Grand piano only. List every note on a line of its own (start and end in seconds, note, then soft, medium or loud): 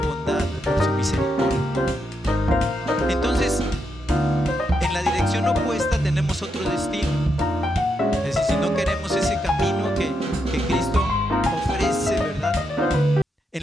0.00 0.26 A#4 medium
0.26 0.38 G3 medium
0.26 0.38 A#3 medium
0.26 0.39 D4 medium
0.26 0.39 F4 medium
0.66 0.78 D4 medium
0.66 0.78 G4 medium
0.66 0.78 A#4 medium
0.66 0.77 D5 medium
0.80 1.13 D#4 medium
0.80 1.13 G4 medium
0.80 1.13 A#4 medium
0.80 1.13 D#5 medium
1.17 1.37 C#4 medium
1.17 1.39 G4 medium
1.17 1.39 A#4 medium
1.17 1.39 C#5 medium
1.38 1.49 G3 medium
1.38 1.49 C4 medium
1.38 1.49 C#4 medium
1.38 1.50 F4 medium
1.38 1.74 G4 medium
1.38 1.74 A#4 medium
1.42 1.74 A#3 medium
1.74 1.86 G3 medium
1.74 1.86 C4 soft
1.74 1.86 C#4 medium
1.74 1.88 F4 medium
1.74 1.87 G4 medium
1.74 1.88 C5 medium
2.27 2.47 D#4 medium
2.27 2.49 A#4 medium
2.27 2.49 C5 medium
2.27 2.49 D#5 medium
2.48 2.59 A#3 medium
2.48 2.59 C4 medium
2.48 2.60 D#4 medium
2.48 2.60 F4 medium
2.48 2.84 A#4 medium
2.48 2.84 C5 medium
2.48 2.84 F5 loud
2.88 2.99 D#4 medium
2.88 2.99 A#4 medium
2.88 2.99 C5 medium
2.88 2.99 D#5 medium
3.01 3.34 C4 medium
3.01 3.21 F4 medium
3.01 3.34 G#4 medium
3.01 3.34 C5 medium
3.21 3.69 B3 medium
3.21 3.36 D4 medium
3.21 3.69 D#4 medium
3.21 3.69 F4 medium
3.37 3.51 D4 medium
3.37 3.51 G4 medium
3.37 3.51 B4 medium
3.37 3.51 D5 medium
4.09 4.45 B3 medium
4.09 4.46 D4 medium
4.09 4.46 D#4 medium
4.09 4.46 F4 medium
4.48 4.58 C5 medium
4.60 4.70 D#5 medium
4.72 4.83 G5 medium
4.84 5.06 A#5 medium
5.06 5.18 G#5 loud
5.19 5.53 A#3 medium
5.19 5.54 D4 medium
5.19 5.54 D#4 medium
5.19 5.54 F4 medium
5.19 5.43 G5 medium
5.43 5.55 F5 medium
5.55 5.77 A#3 medium
5.55 5.77 D4 medium
5.55 5.77 D#4 medium
5.55 5.77 F4 medium
5.55 5.79 D#5 medium
5.80 5.87 C5 loud
6.65 7.21 A#3 medium
6.65 7.21 D4 medium
6.65 7.21 D#4 medium
6.65 7.21 F4 medium
7.38 7.60 A#3 medium
7.38 7.60 D4 soft
7.38 7.61 D#4 soft
7.38 7.61 F4 medium
7.38 7.63 A#5 medium
7.63 7.76 G5 loud
7.77 8.00 F#5 medium
7.99 8.11 G#3 medium
7.99 8.11 C#4 medium
7.99 8.11 D4 medium
7.99 8.12 F#4 medium
7.99 8.12 E5 medium
8.14 8.37 C#5 medium
8.36 8.49 E5 loud
8.49 8.71 G#3 medium
8.49 8.71 C#4 medium
8.49 8.71 D4 medium
8.49 8.71 G#4 medium
8.49 8.73 D5 medium
8.74 8.86 C#5 medium
8.88 9.10 D#5 loud
9.09 9.21 G3 medium
9.09 9.22 A#3 medium
9.09 9.22 D4 medium
9.09 9.22 F4 medium
9.09 9.24 D5 medium
9.25 9.47 F5 medium
9.49 9.60 G#5 loud
9.58 9.95 G3 medium
9.58 9.96 A#3 medium
9.58 9.96 D4 medium
9.58 9.96 F4 medium
9.62 9.84 G5 medium
9.85 9.92 D5 loud
9.96 10.52 G3 medium
9.96 10.53 C4 soft
9.96 10.53 C#4 soft
9.96 10.53 F4 medium
10.70 10.91 G3 medium
10.70 10.92 C4 medium
10.70 10.92 C#4 medium
10.70 10.92 F4 medium
10.70 10.95 A#5 medium
10.96 11.08 C#6 loud
11.09 11.32 C6 medium
11.30 11.42 A#3 medium
11.30 11.42 C4 medium
11.30 11.42 D#4 medium
11.30 11.42 F4 medium
11.30 11.44 A#5 medium
11.46 11.68 G#5 medium
11.69 11.81 G5 medium
11.80 12.17 A#3 medium
11.80 12.17 C4 medium
11.80 12.17 D#4 medium
11.80 12.18 G#4 medium
11.80 12.05 F5 medium
12.06 12.18 E5 medium
12.20 12.42 D#5 medium
12.43 12.55 F5 loud
12.57 12.68 D#5 medium
12.70 12.80 D5 medium
12.77 12.89 B3 medium
12.77 12.90 D4 medium
12.77 12.90 D#4 medium
12.77 12.90 F4 medium
12.82 12.92 C5 medium
12.94 13.16 B4 medium
13.16 13.22 G4 medium